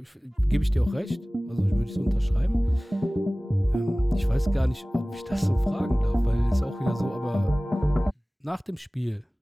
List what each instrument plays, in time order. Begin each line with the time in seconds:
0.38 sub bass G1, string section F4
0.52 synth arpeggio sound G3
0.62 sub bass G1
0.76 sub bass C2
0.86 synth arpeggio sound G3
0.97 string section A#4
1.10 low bongo
1.34 synth arpeggio sound A#3, high woodblock
1.53 string section G5
1.58 sub bass G2, low conga
1.72 sub bass G1, synth arpeggio sound G3
1.96 low conga
2.06 sub bass G1, synth arpeggio sound G3, low bongo
2.30 sub bass G1
2.54 sub bass G1, synth arpeggio sound A#3
2.68 sub bass C2, high woodblock
2.92 synth arpeggio sound G3
3.02 synth pluck G4, low bongo
3.16 synth pluck G4, low conga
3.26 synth arpeggio sound G3
3.50 sub bass G2
3.64 sub bass G1
3.74 synth arpeggio sound A#3, synth pluck F4
3.88 synth pluck F4, low bongo
3.98 sub bass G1, high woodblock
4.12 synth arpeggio sound G3, low bongo
4.22 sub bass G1
4.46 sub bass G1, synth arpeggio sound G3
4.60 sub bass C2
4.94 synth arpeggio sound A#3, low bongo
5.32 synth arpeggio sound G3, high woodblock
5.42 sub bass G2, low conga
5.56 sub bass G1
5.66 synth arpeggio sound G3
5.80 low conga
5.90 sub bass G1, low bongo
6.14 sub bass G1, synth arpeggio sound A#3
6.38 sub bass G1
6.52 sub bass C2, synth arpeggio sound G3
6.62 high woodblock
6.86 synth arpeggio sound G3, low bongo
7.00 low conga
7.34 sub bass G2, synth arpeggio sound G3
7.48 sub bass G1, synth arpeggio sound D3
7.72 synth arpeggio sound G3, low bongo
7.82 sub bass G1, synth arpeggio sound D3
7.96 low bongo, high woodblock
8.06 sub bass G1, synth arpeggio sound G3